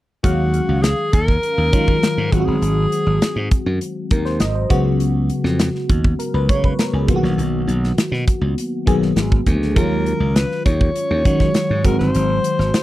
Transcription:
0.23 0.60 D#2 medium
0.23 0.95 D#3 medium
0.23 0.96 F#3 medium
0.23 0.96 G#3 medium
0.23 0.96 C#4 medium
0.23 0.84 F#4 medium
0.23 0.96 F5 medium
0.23 kick medium
0.23 closed hi-hat medium
0.54 closed hi-hat medium
0.69 0.92 C#2 medium
0.82 1.15 G#4 loud
0.82 snare loud
0.82 closed hi-hat medium
1.13 1.37 D#2 medium
1.13 2.34 A#4 loud
1.13 kick medium
1.13 closed hi-hat medium
1.28 kick medium
1.43 closed hi-hat medium
1.58 1.70 D#2 medium
1.72 2.27 D#3 medium
1.72 1.97 D#3 medium
1.72 2.27 F#3 medium
1.72 2.27 G#3 medium
1.72 2.27 C#4 medium
1.72 2.27 F4 medium
1.72 kick medium
1.72 closed hi-hat medium
1.88 kick medium
2.03 snare loud
2.03 closed hi-hat medium
2.18 2.29 G#2 medium
2.32 2.44 G#1 medium
2.32 3.28 D#3 medium
2.32 3.27 F#3 medium
2.32 3.28 G#3 medium
2.32 3.28 C4 medium
2.32 2.39 F4 medium
2.32 2.47 F#4 medium
2.32 kick medium
2.32 closed hi-hat medium
2.40 3.31 F#4 medium
2.46 2.59 G1 medium
2.46 3.66 G#4 medium
2.61 2.85 G#1 medium
2.61 closed hi-hat medium
2.92 closed hi-hat medium
3.06 3.18 G#1 medium
3.22 muted slap bass stroke soft
3.22 snare loud
3.22 closed hi-hat medium
3.36 3.48 G#2 medium
3.51 kick medium
3.51 closed hi-hat medium
3.66 3.78 F#2 medium
3.81 closed hi-hat medium
4.11 4.41 D#2 medium
4.11 4.25 A#4 medium
4.11 kick medium
4.11 closed hi-hat medium
4.25 4.40 C5 medium
4.25 snare soft
4.40 4.64 G#1 medium
4.40 4.55 D#5 medium
4.40 snare loud
4.40 closed hi-hat medium
4.55 4.84 C5 medium
4.70 5.29 C#2 medium
4.70 5.65 C#3 medium
4.70 5.65 F#3 medium
4.70 5.65 G#3 medium
4.70 5.66 B3 medium
4.70 5.66 F#4 medium
4.70 kick medium
4.70 closed hi-hat medium
5.00 closed hi-hat medium
5.30 closed hi-hat medium
5.44 5.68 F2 medium
5.44 snare soft
5.59 snare loud
5.59 closed hi-hat medium
5.75 snare soft
5.89 6.13 D#2 medium
5.89 kick medium
5.89 closed hi-hat medium
6.04 kick medium
6.19 6.33 A#4 medium
6.19 closed hi-hat medium
6.34 6.50 C#2 medium
6.34 6.48 B4 medium
6.49 6.73 C#3 medium
6.49 6.63 C#5 medium
6.49 kick medium
6.49 closed hi-hat medium
6.64 6.79 B4 medium
6.64 kick medium
6.79 6.93 A#4 medium
6.79 snare loud
6.79 closed hi-hat medium
6.93 7.08 C#2 medium
6.93 7.22 G#4 soft
7.08 7.20 B1 medium
7.08 8.04 D#3 medium
7.08 8.04 F#3 medium
7.08 8.04 A#3 medium
7.08 8.04 B3 medium
7.08 7.15 F4 medium
7.08 kick loud
7.08 closed hi-hat medium
7.16 8.07 F#4 medium
7.23 7.35 A#1 medium
7.23 snare soft
7.38 7.62 B1 medium
7.38 closed hi-hat medium
7.67 7.91 B1 medium
7.67 closed hi-hat medium
7.84 snare soft
7.97 muted slap bass stroke soft
7.97 snare loud
7.97 closed hi-hat medium
8.12 8.24 B2 medium
8.12 snare soft
8.28 kick medium
8.28 closed hi-hat medium
8.41 8.54 C#2 medium
8.58 closed hi-hat medium
8.86 9.11 B1 medium
8.86 9.40 D#3 medium
8.86 9.40 F#3 medium
8.86 9.41 A#3 medium
8.86 9.41 B3 medium
8.86 9.41 G#4 medium
8.86 kick medium
8.86 closed hi-hat medium
9.02 snare soft
9.16 9.40 G#1 medium
9.16 snare medium
9.16 closed hi-hat medium
9.32 kick medium
9.46 9.76 D2 medium
9.46 kick medium
9.46 closed hi-hat medium
9.62 snare soft
9.76 10.12 D#2 medium
9.76 10.48 D#3 medium
9.76 9.83 F3 soft
9.76 10.48 G#3 medium
9.76 10.48 C#4 medium
9.76 10.49 F4 medium
9.76 10.37 A#4 medium
9.76 kick loud
9.76 closed hi-hat medium
9.83 10.51 F#3 medium
10.06 closed hi-hat medium
10.20 10.44 C#2 medium
10.36 10.65 B4 medium
10.36 snare loud
10.36 closed hi-hat medium
10.51 snare soft
10.66 10.89 D#2 medium
10.66 11.87 C#5 loud
10.66 kick medium
10.66 closed hi-hat medium
10.81 kick medium
10.96 closed hi-hat medium
11.11 11.22 D#2 medium
11.24 11.79 D#3 medium
11.24 11.49 D#3 medium
11.24 11.79 F#3 medium
11.24 11.79 G#3 medium
11.24 11.79 C#4 medium
11.24 11.79 F#4 medium
11.24 kick medium
11.24 closed hi-hat medium
11.40 kick medium
11.40 snare soft
11.54 snare loud
11.54 closed hi-hat medium
11.70 11.82 G#2 medium
11.84 11.96 G#1 medium
11.84 12.80 D#3 medium
11.84 12.80 F#3 medium
11.84 12.80 G#3 medium
11.84 12.80 C4 medium
11.84 12.80 F#4 medium
11.84 11.99 A#4 medium
11.84 kick medium
11.84 closed hi-hat medium
11.99 12.12 G1 medium
11.99 12.82 C5 medium
11.99 snare soft
12.15 12.38 G#1 medium
12.15 closed hi-hat medium
12.44 closed hi-hat medium
12.59 12.71 G#1 medium
12.59 snare soft
12.74 snare loud
12.74 closed hi-hat medium

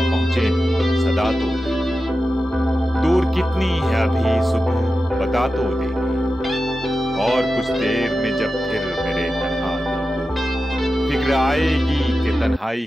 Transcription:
0.00 1.18 E2 medium
0.00 5.08 A3 medium
0.00 0.24 C4 medium
0.00 5.08 C4 medium
0.00 5.08 E4 medium
0.00 0.24 G4 medium
0.00 5.08 G4 medium
0.00 0.36 C5 medium
0.00 0.25 B5 medium
0.36 0.69 C4 soft
0.36 0.68 G4 medium
0.36 0.79 A4 medium
0.36 0.68 B4 medium
0.79 1.12 C4 medium
0.79 1.12 G4 soft
0.79 1.21 G4 medium
0.79 1.11 B4 medium
1.22 2.48 C2 medium
1.22 1.55 C4 medium
1.22 2.07 E4 medium
1.22 1.55 G4 soft
1.22 1.55 B4 medium
1.65 1.98 C4 medium
1.65 1.98 G4 soft
1.65 1.98 D5 medium
2.08 2.41 C4 medium
2.08 2.41 G4 soft
2.08 2.41 B4 medium
2.52 3.78 D2 medium
2.52 2.84 C4 medium
2.52 2.85 G4 medium
2.52 2.85 B4 medium
2.94 3.27 C4 medium
2.94 3.27 G4 medium
2.94 3.28 B4 medium
3.38 3.71 C4 medium
3.38 3.71 G4 medium
3.38 3.71 B4 medium
3.82 5.07 E2 medium
3.82 4.14 C4 medium
3.82 4.14 G4 medium
3.82 4.14 B4 medium
4.24 4.57 C4 medium
4.24 4.57 G4 medium
4.24 4.57 A4 medium
4.24 4.65 E5 medium
4.66 5.00 C4 medium
4.66 5.00 G4 medium
4.66 5.00 B4 medium
4.66 5.08 A5 medium
5.10 6.37 C2 medium
5.10 5.43 C4 medium
5.10 10.26 C4 medium
5.10 10.26 E4 medium
5.10 5.43 G4 medium
5.10 10.26 G4 medium
5.10 10.25 A4 medium
5.10 5.43 B4 medium
5.53 5.86 C4 medium
5.53 5.87 G4 medium
5.53 5.86 B4 medium
5.96 6.29 C4 medium
5.96 6.29 G4 medium
5.96 6.30 B4 medium
6.40 7.66 F1 medium
6.40 6.73 C4 medium
6.40 6.73 G4 soft
6.40 6.73 B4 medium
6.45 6.85 A5 medium
6.83 7.16 C4 medium
6.83 7.16 G4 soft
6.83 7.16 B4 medium
6.83 7.27 G5 medium
7.26 7.59 C4 medium
7.26 7.59 G4 soft
7.26 7.59 B4 medium
7.26 7.70 E5 medium
7.68 8.96 G1 medium
7.68 8.02 C4 medium
7.68 8.02 G4 soft
7.68 8.02 B4 medium
7.74 10.27 D5 medium
8.11 8.44 C4 medium
8.11 8.45 G4 medium
8.11 8.44 D5 medium
8.53 8.87 C4 medium
8.53 8.87 G4 soft
8.53 8.88 B4 medium
8.97 10.25 A1 medium
8.97 9.31 C4 medium
8.97 9.31 G4 medium
8.97 9.31 B4 medium
9.41 9.75 C4 medium
9.41 9.74 G4 medium
9.41 9.74 C5 medium
9.86 10.18 C4 medium
9.86 10.18 G4 medium
9.86 10.18 B4 medium
10.28 11.54 C2 loud
10.28 10.61 C4 medium
10.28 12.57 C4 medium
10.28 12.57 E4 medium
10.28 10.61 G4 medium
10.28 12.57 G4 medium
10.28 10.61 A4 medium
10.28 12.57 A4 medium
10.36 10.75 C5 loud
10.72 11.04 C4 medium
10.72 11.04 G4 soft
10.72 11.05 B4 medium
10.78 11.17 A4 medium
11.14 11.47 C4 medium
11.14 11.47 G4 medium
11.14 11.47 B4 medium
11.20 11.59 G4 medium
11.56 12.57 D2 medium
11.56 11.90 C4 medium
11.56 11.90 G4 medium
11.56 11.89 B4 medium
11.63 12.44 E4 medium
12.00 12.33 C4 medium
12.00 12.33 G4 soft
12.00 12.33 B4 medium
12.44 12.57 C4 medium
12.44 12.57 G4 soft
12.44 12.57 B4 medium

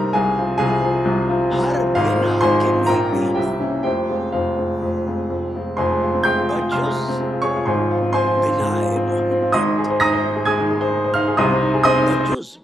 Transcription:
0.00 0.15 C2 medium
0.00 0.15 C3 medium
0.00 0.17 G3 medium
0.00 0.17 C4 medium
0.00 0.16 D#4 medium
0.00 0.16 G4 medium
0.00 0.12 A#4 medium
0.00 0.17 C5 medium
0.00 0.17 D5 medium
0.00 0.16 D#5 medium
0.00 0.17 G5 medium
0.00 0.13 A#5 loud
0.00 0.16 C6 medium
0.00 0.16 D6 loud
0.13 0.37 C2 medium
0.13 0.36 C3 medium
0.13 0.56 G#4 medium
0.13 0.56 F5 medium
0.13 0.56 G#5 loud
0.38 0.58 F3 medium
0.38 0.58 C4 medium
0.38 0.58 F4 medium
0.58 0.81 C2 medium
0.58 0.82 C3 medium
0.58 1.92 G#4 medium
0.58 1.92 F5 medium
0.58 1.95 G#5 loud
0.82 1.03 F3 medium
0.82 1.03 C4 medium
0.82 1.03 F4 medium
1.05 1.27 C2 medium
1.05 1.27 C3 medium
1.29 1.49 F3 medium
1.29 1.49 C4 medium
1.29 1.49 F4 medium
1.51 1.73 C2 medium
1.51 1.73 C3 medium
1.74 1.94 F3 medium
1.74 1.95 C4 medium
1.74 1.95 F4 medium
1.95 2.19 G#1 medium
1.95 2.19 G#2 medium
1.95 2.19 F4 medium
1.95 2.39 C5 medium
1.95 2.41 F5 loud
2.20 2.40 F3 medium
2.20 2.40 C4 medium
2.20 2.40 F4 medium
2.41 2.65 G#1 medium
2.41 2.64 G#2 medium
2.41 2.85 C5 medium
2.41 2.85 G#5 medium
2.41 2.88 C6 loud
2.65 2.86 F3 medium
2.65 2.86 C4 medium
2.65 2.86 F4 medium
2.86 3.11 A#1 medium
2.86 3.11 A#2 medium
2.86 3.32 A#4 medium
2.86 3.32 G5 medium
2.86 3.35 A#5 loud
3.12 3.33 G3 medium
3.12 3.33 C#4 medium
3.12 3.34 F4 medium
3.34 3.59 C2 medium
3.34 3.59 C3 medium
3.34 3.81 G4 medium
3.34 3.81 E5 medium
3.34 3.82 G5 medium
3.60 3.82 A#3 soft
3.60 3.82 C#4 medium
3.60 3.82 E4 medium
3.83 4.09 F1 medium
3.83 4.09 F2 medium
3.83 4.30 G4 medium
3.83 4.30 C5 medium
3.83 4.33 G5 medium
4.09 4.32 G#3 soft
4.09 4.32 C4 soft
4.09 4.32 F4 soft
4.32 4.58 F1 medium
4.32 4.58 F2 medium
4.32 4.58 F4 soft
4.32 5.52 C5 medium
4.32 5.55 F5 medium
4.58 4.80 G#3 soft
4.58 4.80 C4 soft
4.58 4.81 F4 soft
4.82 5.06 F1 medium
4.82 5.06 F2 medium
5.07 5.29 G#3 soft
5.07 5.29 C4 soft
5.07 5.29 F4 medium
5.30 5.55 F1 soft
5.30 5.55 F2 medium
5.55 5.77 G#3 soft
5.55 5.77 C4 soft
5.55 5.78 F4 medium
5.77 6.70 F1 medium
5.77 6.71 F2 medium
5.77 6.23 C5 medium
5.77 6.23 G#5 medium
5.77 6.23 C6 medium
5.91 6.10 G#3 medium
6.03 6.22 F4 medium
6.14 6.33 C4 medium
6.23 6.45 G#3 medium
6.23 6.69 G5 medium
6.23 6.70 C6 medium
6.23 6.72 G6 loud
6.37 6.57 F4 medium
6.49 6.68 G#4 medium
6.62 6.81 F4 medium
6.72 6.93 C3 medium
6.72 7.40 F5 medium
6.72 7.40 C6 medium
6.72 7.43 F6 medium
6.85 7.04 G#3 medium
6.97 7.16 F4 medium
7.08 7.28 C4 medium
7.20 7.39 G#3 medium
7.32 7.51 F4 medium
7.42 7.63 G#4 medium
7.42 7.66 C#5 medium
7.42 7.67 C#6 loud
7.56 7.68 F4 medium
7.66 8.58 G#1 medium
7.66 8.58 G#2 medium
7.66 8.11 C5 medium
7.66 8.11 G#5 medium
7.66 8.11 C6 medium
7.79 7.99 F3 medium
7.91 8.10 F4 medium
8.02 8.22 C4 medium
8.13 8.34 F3 medium
8.13 9.49 C5 medium
8.13 9.49 G#5 medium
8.13 9.53 C6 loud
8.26 8.45 F4 medium
8.37 8.56 C4 medium
8.49 8.68 F4 medium
8.60 9.50 G#2 medium
8.72 8.91 F3 medium
8.84 9.03 F4 medium
8.96 9.14 C4 medium
9.08 9.26 F3 medium
9.19 9.38 F4 medium
9.31 9.49 C4 medium
9.42 9.54 F4 medium
9.52 10.44 G#1 medium
9.52 10.44 G#2 medium
9.52 9.97 D#5 medium
9.52 9.97 C6 medium
9.52 9.99 D#6 loud
9.67 9.85 D#3 medium
9.78 9.96 G#4 medium
9.90 10.08 C5 medium
10.00 10.20 D#4 medium
10.00 10.44 A#5 loud
10.00 10.44 D#6 loud
10.00 10.46 A#6 loud
10.14 10.31 C5 medium
10.24 10.42 D#4 medium
10.36 10.54 G#4 medium
10.45 10.65 G#3 medium
10.45 11.12 G#5 medium
10.45 11.12 D#6 medium
10.45 11.16 G#6 loud
10.59 10.77 D#3 medium
10.70 10.89 G#4 medium
10.81 11.00 C5 medium
10.92 11.11 D#4 medium
11.04 11.23 C5 medium
11.14 11.34 D#4 medium
11.14 11.37 F5 medium
11.14 11.38 F6 loud
11.28 11.39 G#4 medium
11.37 12.29 C2 loud
11.37 12.29 C3 loud
11.37 11.82 D#5 medium
11.37 11.82 C6 medium
11.37 11.82 D#6 loud
11.51 11.70 C4 medium
11.62 11.81 D#4 medium
11.74 11.93 G#4 medium
11.83 12.04 C4 loud
11.83 12.35 D#5 loud
11.83 12.35 C6 loud
11.83 12.35 D#6 loud
11.98 12.16 D#4 medium
12.09 12.28 C5 medium
12.20 12.35 D#4 medium
12.32 12.35 C3 loud

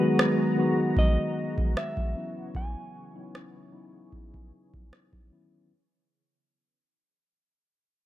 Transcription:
0.00 0.56 D#3 loud
0.00 0.58 F#3 medium
0.00 0.57 G#3 medium
0.00 2.13 G#3 medium
0.00 0.58 B3 medium
0.00 5.66 B3 medium
0.00 0.59 F#4 loud
0.00 3.69 F#4 medium
0.00 0.45 G#4 medium
0.00 0.94 B4 medium
0.00 2.13 A#5 medium
0.19 cross-stick loud
0.56 1.76 D#3 medium
0.56 1.77 F#3 medium
0.56 1.76 G#3 medium
0.56 1.77 B3 medium
0.56 1.77 F#4 medium
0.97 1.77 D#5 medium
0.97 kick medium
1.58 kick medium
1.77 2.56 E5 medium
1.77 cross-stick loud
1.97 kick medium
2.14 5.67 C#3 medium
2.14 2.94 E3 medium
2.14 5.67 E3 medium
2.14 2.94 F#3 medium
2.14 2.94 B3 medium
2.14 2.95 C#4 medium
2.14 2.95 E4 medium
2.14 5.67 C#5 medium
2.55 4.05 G#5 medium
2.55 kick loud
3.14 3.60 F#3 medium
3.14 3.60 B3 medium
3.14 3.60 C#4 medium
3.14 3.59 D#4 medium
3.14 3.61 E4 medium
3.35 cross-stick loud
3.72 4.92 F#3 medium
3.72 4.92 B3 medium
3.72 4.93 C#4 medium
3.72 4.91 D#4 medium
3.72 4.93 E4 medium
3.72 5.68 G#4 medium
4.05 4.88 F#5 medium
4.13 kick medium
4.34 kick medium
4.74 kick medium
4.93 cross-stick loud
5.13 kick medium
5.30 5.61 D#3 medium
5.30 5.61 F#3 medium
5.30 5.62 B3 medium
5.30 5.62 C#4 medium
5.30 5.62 E4 medium

